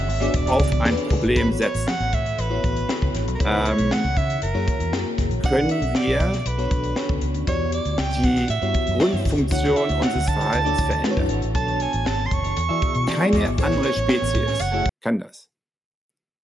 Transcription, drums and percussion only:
0.09 open hi-hat medium
0.22 closed hi-hat medium
0.34 kick medium
0.34 closed hi-hat medium
0.47 closed hi-hat medium
0.60 kick medium
0.60 closed hi-hat medium
0.72 kick medium
0.72 closed hi-hat medium
0.85 snare loud
0.97 closed hi-hat medium
1.10 kick medium
1.10 open hi-hat medium
1.24 closed hi-hat soft
1.36 kick loud
1.36 closed hi-hat medium
1.62 closed hi-hat medium
1.74 closed hi-hat soft
1.88 snare loud
2.00 closed hi-hat soft
2.13 kick medium
2.13 closed hi-hat medium
2.26 closed hi-hat soft
2.38 closed hi-hat medium
2.64 kick medium
2.64 closed hi-hat medium
2.76 closed hi-hat medium
2.89 snare loud
3.02 kick medium
3.15 snare soft
3.15 closed hi-hat medium
3.28 closed hi-hat soft
3.40 kick loud
3.40 closed hi-hat medium
3.66 closed hi-hat medium
3.78 closed hi-hat medium
3.91 snare loud
4.17 kick medium
4.17 closed hi-hat medium
4.30 closed hi-hat soft
4.42 closed hi-hat medium
4.68 kick medium
4.68 closed hi-hat medium
4.80 closed hi-hat medium
4.93 snare loud
5.18 kick medium
5.18 snare soft
5.18 closed hi-hat medium
5.31 closed hi-hat soft
5.44 kick loud
5.44 closed hi-hat medium
5.69 closed hi-hat medium
5.82 closed hi-hat medium
5.95 snare loud
6.20 kick medium
6.20 closed hi-hat medium
6.33 snare soft
6.33 closed hi-hat soft
6.46 closed hi-hat medium
6.59 closed hi-hat soft
6.71 kick medium
6.71 closed hi-hat medium
6.84 closed hi-hat soft
6.96 snare loud
7.09 kick medium
7.21 closed hi-hat medium
7.34 closed hi-hat soft
7.47 kick loud
7.47 closed hi-hat medium
7.72 closed hi-hat medium
7.85 closed hi-hat medium
7.98 snare loud
8.11 closed hi-hat soft
8.23 kick medium
8.23 snare soft
8.23 closed hi-hat medium
8.36 snare soft
8.36 closed hi-hat soft
8.48 closed hi-hat medium
8.62 closed hi-hat soft
8.74 kick medium
8.74 closed hi-hat medium
8.87 closed hi-hat soft
9.00 snare loud
9.13 closed hi-hat soft
9.25 kick medium
9.25 open hi-hat medium
9.38 closed hi-hat soft
9.51 kick loud
9.51 closed hi-hat medium
9.64 snare soft
9.76 closed hi-hat medium
9.89 closed hi-hat medium
10.02 snare loud
10.28 kick medium
10.28 closed hi-hat medium
10.41 closed hi-hat soft
10.53 closed hi-hat medium
10.66 closed hi-hat soft
10.78 kick medium
10.78 closed hi-hat medium
10.91 closed hi-hat medium
11.04 snare loud
11.17 kick medium
11.29 closed hi-hat medium
11.42 closed hi-hat soft
11.55 kick loud
11.55 closed hi-hat medium
11.68 closed hi-hat soft
11.80 closed hi-hat medium
11.93 closed hi-hat medium
12.06 snare loud
12.31 kick medium
12.31 closed hi-hat medium
12.44 closed hi-hat medium
12.57 closed hi-hat medium
12.82 kick loud
12.82 closed hi-hat medium
12.95 closed hi-hat medium
13.08 snare loud
13.33 kick medium
13.33 snare soft
13.33 closed hi-hat medium
13.46 closed hi-hat soft
13.58 kick loud
13.58 closed hi-hat medium
13.72 snare soft
13.72 closed hi-hat soft
13.83 closed hi-hat medium
13.96 closed hi-hat medium
14.09 snare loud
14.35 kick medium
14.35 closed hi-hat medium
14.48 snare soft
14.48 closed hi-hat soft
14.60 closed hi-hat medium
14.86 kick medium
14.86 closed hi-hat medium

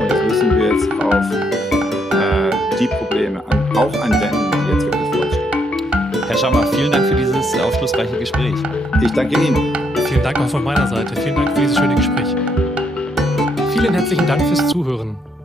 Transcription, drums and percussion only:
0.11 calabash click medium
0.41 calabash click soft
0.51 calabash thump medium
0.71 calabash thump soft
0.81 calabash thump soft
0.91 calabash click soft
1.01 calabash click medium
1.12 calabash thump soft
1.12 calabash click medium
1.42 calabash click soft
1.62 calabash click soft
1.72 calabash thump soft
1.82 calabash click soft
2.11 calabash click medium
2.32 calabash thump medium
2.52 calabash click medium
2.72 calabash click soft
2.92 calabash thump medium
3.12 calabash click medium
3.52 calabash thump medium
3.52 calabash click medium
3.82 calabash click soft
4.02 calabash click soft
4.12 calabash thump medium
4.23 calabash click medium
4.53 calabash click medium
4.72 calabash thump medium
4.93 calabash click medium
5.13 calabash click soft
5.22 calabash click soft
5.32 calabash thump medium
5.53 calabash click medium
5.93 calabash thump medium
5.93 calabash click medium
6.23 calabash click medium
6.43 calabash click soft
6.53 calabash thump medium
6.63 calabash click medium
6.94 calabash click medium
7.13 calabash thump medium
7.54 calabash click soft
7.63 calabash click medium
7.73 calabash thump medium
7.94 calabash click medium
8.34 calabash thump medium
8.34 calabash click medium
8.65 calabash click medium
8.85 calabash click soft
8.95 calabash thump medium
9.05 calabash click medium
9.25 calabash click soft
9.35 calabash click medium
9.55 calabash thump medium
9.75 calabash click medium
9.85 calabash click soft
10.05 calabash click soft
10.16 calabash thump medium
10.35 calabash click medium
10.76 calabash thump medium
10.76 calabash click medium
11.07 calabash click soft
11.36 calabash thump medium
11.47 calabash click medium
11.77 calabash click medium
11.97 calabash thump medium
12.17 calabash click medium
12.37 calabash click soft
12.47 calabash click soft
12.57 calabash thump medium
12.77 calabash click medium
13.18 calabash thump medium
13.18 calabash click medium
13.48 calabash click soft
13.69 calabash click soft
13.79 calabash thump medium
13.89 calabash click soft
14.19 calabash click medium
14.39 calabash thump medium
14.59 calabash click medium

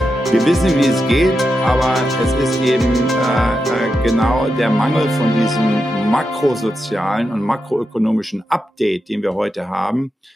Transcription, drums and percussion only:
0.26 shaker soft
0.40 shaker soft
0.54 kick medium
0.54 shaker soft
0.68 shaker soft
0.83 shaker soft
0.97 shaker soft
1.11 kick medium
1.39 shaker soft
1.67 kick medium
1.82 shaker soft
1.96 shaker soft
2.10 shaker soft
2.24 kick medium
2.52 shaker soft
2.66 shaker soft
2.80 kick medium
2.80 shaker soft
2.95 shaker soft
3.09 shaker soft
3.23 shaker soft
3.37 kick medium
3.66 shaker soft
3.94 kick medium
4.08 shaker soft
4.22 kick medium

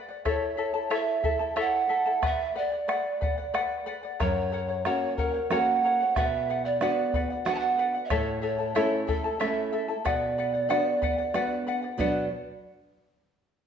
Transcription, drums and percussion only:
0.26 bombo rim medium
0.26 bombo low medium
0.75 bombo rim soft
0.91 bombo rim medium
1.24 bombo low medium
1.57 bombo rim medium
2.23 bombo rim medium
2.23 bombo low medium
2.39 bombo rim soft
2.55 bombo rim soft
2.73 bombo rim soft
2.89 bombo rim medium
3.22 bombo low medium
3.55 bombo rim medium
4.20 bombo rim medium
4.20 bombo low medium
4.69 bombo rim soft
4.85 bombo rim medium
5.18 bombo low medium
5.51 bombo rim medium
6.16 bombo rim medium
6.16 bombo low medium
6.65 bombo rim soft
6.81 bombo rim medium
7.14 bombo low medium
7.46 bombo rim medium
8.10 bombo rim medium
8.10 bombo low medium
8.60 bombo rim soft
8.76 bombo rim medium
9.09 bombo low medium
9.41 bombo rim medium
10.06 bombo rim medium
10.06 bombo low medium
10.38 bombo rim soft
10.71 bombo rim medium
10.87 bombo rim soft
11.02 bombo rim soft
11.02 bombo low medium
11.34 bombo rim medium
11.99 bombo low medium

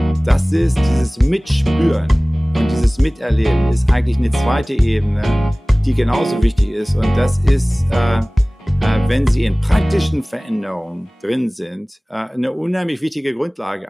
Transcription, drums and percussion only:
0.15 closed hi-hat medium
0.30 kick loud
0.30 cross-stick loud
0.30 closed hi-hat medium
0.76 closed hi-hat medium
1.05 closed hi-hat medium
1.21 kick loud
1.21 closed hi-hat medium
1.50 cross-stick medium
1.66 closed hi-hat medium
1.93 closed hi-hat soft
2.09 kick loud
2.09 cross-stick loud
2.09 closed hi-hat loud
2.56 closed hi-hat medium
2.83 kick loud
2.83 closed hi-hat medium
2.99 kick loud
2.99 closed hi-hat medium
3.45 closed hi-hat medium
3.72 closed hi-hat soft
3.88 kick loud
3.88 cross-stick loud
3.88 closed hi-hat medium
4.35 closed hi-hat medium
4.63 closed hi-hat medium
4.79 kick loud
4.79 closed hi-hat medium
5.24 closed hi-hat medium
5.52 closed hi-hat soft
5.69 kick loud
5.69 cross-stick loud
5.69 closed hi-hat medium
6.14 cross-stick medium
6.14 closed hi-hat medium
6.42 kick medium
6.42 closed hi-hat medium
6.58 kick loud
6.58 closed hi-hat loud
7.04 closed hi-hat medium
7.32 closed hi-hat soft
7.47 kick loud
7.47 cross-stick loud
7.47 closed hi-hat medium
7.94 closed hi-hat medium
8.22 closed hi-hat soft
8.37 kick loud
8.37 closed hi-hat medium
8.67 cross-stick medium
8.83 closed hi-hat medium
9.11 closed hi-hat soft
9.27 kick loud
9.27 cross-stick loud
9.27 closed hi-hat medium
9.72 kick loud
9.72 crash medium

